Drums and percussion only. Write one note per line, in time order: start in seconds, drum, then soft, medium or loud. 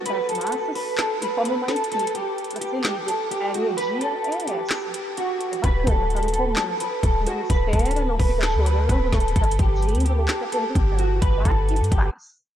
0.06 closed hi-hat medium
0.29 closed hi-hat medium
0.35 closed hi-hat medium
0.41 closed hi-hat medium
0.47 closed hi-hat medium
0.52 closed hi-hat medium
0.75 open hi-hat medium
0.98 snare loud
0.98 clap loud
0.98 closed hi-hat medium
1.22 closed hi-hat medium
1.45 closed hi-hat medium
1.68 snare medium
1.68 closed hi-hat medium
1.76 closed hi-hat medium
1.84 closed hi-hat medium
1.92 closed hi-hat medium
1.99 closed hi-hat medium
2.07 closed hi-hat medium
2.15 closed hi-hat medium
2.38 closed hi-hat soft
2.44 closed hi-hat soft
2.50 closed hi-hat medium
2.56 closed hi-hat medium
2.61 closed hi-hat medium
2.84 snare loud
2.84 clap loud
2.84 closed hi-hat medium
3.08 closed hi-hat medium
3.31 closed hi-hat medium
3.54 closed hi-hat medium
3.78 closed hi-hat medium
4.01 closed hi-hat medium
4.24 closed hi-hat soft
4.32 closed hi-hat medium
4.40 closed hi-hat medium
4.47 closed hi-hat medium
4.70 snare loud
4.70 clap loud
4.70 closed hi-hat medium
4.94 closed hi-hat medium
5.17 closed hi-hat medium
5.41 closed hi-hat medium
5.53 closed hi-hat medium
5.64 kick loud
5.64 closed hi-hat medium
5.87 kick medium
5.87 closed hi-hat medium
6.10 closed hi-hat soft
6.16 closed hi-hat soft
6.23 closed hi-hat medium
6.28 closed hi-hat medium
6.34 closed hi-hat medium
6.56 snare loud
6.56 clap loud
6.56 closed hi-hat medium
6.80 closed hi-hat medium
7.03 kick loud
7.03 closed hi-hat medium
7.26 closed hi-hat medium
7.50 kick loud
7.50 closed hi-hat medium
7.73 kick medium
7.73 closed hi-hat medium
7.79 closed hi-hat medium
7.85 closed hi-hat medium
7.91 closed hi-hat medium
7.96 closed hi-hat medium
8.19 kick medium
8.19 open hi-hat medium
8.42 snare loud
8.42 clap medium
8.42 closed hi-hat medium
8.66 closed hi-hat medium
8.89 kick loud
8.89 closed hi-hat medium
9.13 kick medium
9.13 snare medium
9.13 closed hi-hat medium
9.20 closed hi-hat medium
9.28 closed hi-hat medium
9.36 kick loud
9.36 closed hi-hat medium
9.44 closed hi-hat medium
9.51 closed hi-hat medium
9.59 kick medium
9.59 closed hi-hat medium
9.82 closed hi-hat soft
9.89 closed hi-hat soft
9.95 closed hi-hat medium
10.00 closed hi-hat medium
10.06 closed hi-hat medium
10.28 snare loud
10.28 clap loud
10.28 closed hi-hat medium
10.52 closed hi-hat medium
10.75 kick loud
10.75 closed hi-hat medium
10.99 closed hi-hat medium
11.22 kick loud
11.22 closed hi-hat medium
11.45 kick medium
11.45 closed hi-hat medium
11.69 closed hi-hat soft
11.76 closed hi-hat medium
11.84 closed hi-hat medium
11.92 kick medium
11.92 closed hi-hat medium